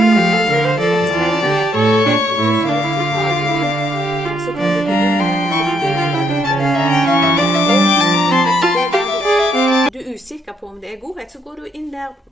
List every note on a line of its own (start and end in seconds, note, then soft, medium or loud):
0.00 0.19 A3 medium
0.00 0.19 F4 medium
0.00 0.79 F5 medium
0.17 0.48 F3 medium
0.17 0.35 G4 medium
0.33 0.48 A4 medium
0.48 0.79 D3 medium
0.48 0.66 A#4 medium
0.65 0.79 C5 medium
0.80 1.09 F3 medium
0.80 1.09 A4 medium
0.80 1.71 D5 medium
0.80 1.76 A5 medium
1.12 1.42 E3 medium
1.12 1.42 F4 medium
1.43 1.51 D3 medium
1.43 1.74 G4 medium
1.74 2.05 A2 medium
1.74 2.05 A4 medium
1.74 2.67 C#5 medium
1.74 2.68 C#6 medium
2.06 2.14 A#2 medium
2.06 2.14 D4 medium
2.37 2.68 A2 medium
2.37 2.70 E4 medium
2.69 4.23 D3 medium
2.69 2.83 D4 medium
2.69 4.23 F5 medium
2.69 4.23 D6 medium
2.84 2.90 E4 soft
2.99 3.06 F4 soft
3.15 3.32 G4 soft
3.31 3.46 F4 soft
3.47 3.63 E4 soft
3.62 3.94 D4 soft
3.94 4.27 G4 medium
4.25 4.57 F4 medium
4.57 4.86 F3 medium
4.57 5.47 D4 medium
4.57 4.87 D5 medium
4.89 5.21 G3 medium
4.89 5.21 F5 medium
4.89 5.22 A#5 medium
5.20 5.53 F3 medium
5.20 6.44 G5 medium
5.20 5.51 C6 medium
5.51 5.82 E3 medium
5.51 5.66 E4 medium
5.51 5.59 C#6 medium
5.66 5.73 F4 medium
5.82 6.15 D3 medium
5.82 5.96 G4 medium
5.82 6.16 F5 medium
5.97 6.13 F4 medium
6.14 6.44 C#3 medium
6.14 6.20 E4 medium
6.14 6.44 G5 medium
6.29 6.46 D4 medium
6.44 6.75 C#3 medium
6.44 7.40 C#4 medium
6.44 6.51 A5 medium
6.44 6.53 A5 medium
6.60 6.77 F5 medium
6.75 7.06 D3 medium
6.75 6.90 E5 medium
6.75 7.06 A#5 medium
6.91 7.06 G5 medium
7.07 7.40 E3 medium
7.07 7.13 F5 medium
7.07 7.39 C#6 medium
7.22 7.28 E5 medium
7.37 7.68 F3 medium
7.37 8.30 D4 medium
7.37 7.44 D5 medium
7.37 8.31 D6 medium
7.54 7.60 E5 medium
7.69 7.99 G3 medium
7.69 7.75 F5 medium
7.85 8.02 G5 medium
8.00 8.30 F3 medium
8.00 8.16 A5 medium
8.16 8.33 A#5 medium
8.31 8.39 C4 medium
8.31 8.61 A5 medium
8.31 8.46 C6 medium
8.47 8.63 B5 medium
8.62 8.70 F4 medium
8.62 8.76 A5 medium
8.62 8.92 C6 medium
8.77 8.83 G5 medium
8.93 9.01 G4 medium
8.93 8.99 F5 medium
8.93 9.89 D6 medium
9.08 9.23 E5 medium
9.23 9.54 G#4 medium
9.23 9.40 D5 medium
9.39 9.54 E5 medium
9.55 9.87 C4 medium
9.55 9.69 F5 medium
9.70 9.87 A5 medium